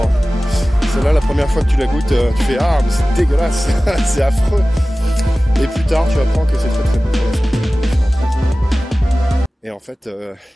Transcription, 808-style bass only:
X:1
M:4/4
L:1/16
Q:1/4=152
K:Am
V:1 name="808-style bass" clef=bass
F,,,4- F,,, F,,,2 F,,,4 F,,,2 F,, F,,,2 | G,,,4- G,,, G,,,2 G,,,2 z2 G,,,3 G,,,2- | G,,,4- G,,, G,,,2 G,,,3 z2 G,,,2 A,,,2 | A,,,4- A,,, A,,,2 A,,,2 z2 A,,,3 A,,,2- |
A,,,4- A,,, A,,,2 A,,,3 z2 A,,2 A,,,2 | C,,4- C,, C,,2 C,,2 z2 C,,3 C,,2 |]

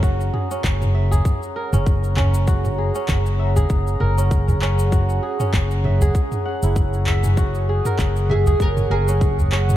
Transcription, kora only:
X:1
M:4/4
L:1/16
Q:"Swing 16ths" 1/4=98
K:F#mix
V:1 name="Kora"
F2 G C3 e G3 A C3 C z | F2 G C3 e G3 A C3 C z | F2 G C3 e G3 f E z2 e z | F2 G A3 e G3 A C3 C z |]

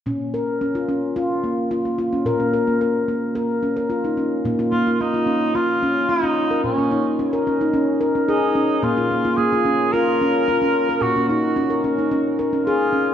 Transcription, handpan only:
X:1
M:4/4
L:1/16
Q:1/4=110
K:Bbm
V:1 name="Handpan"
D2 B2 D F D2 F2 B,2 F B, F D | B D B B, B2 B,2 B2 D B F E D2 | B, F B, F B, F D2 F2 D2 F D2 B- | B D E2 D B D E D2 B D A2 D2 |
B, F B, F B, F D2 F2 D2 F D2 B- | B D E2 D B D E D2 B D A2 D2 |]
V:2 name="Handpan" clef=bass
B,,16 | B,,16 | B,,16 | B,,16 |
B,,16 | B,,16 |]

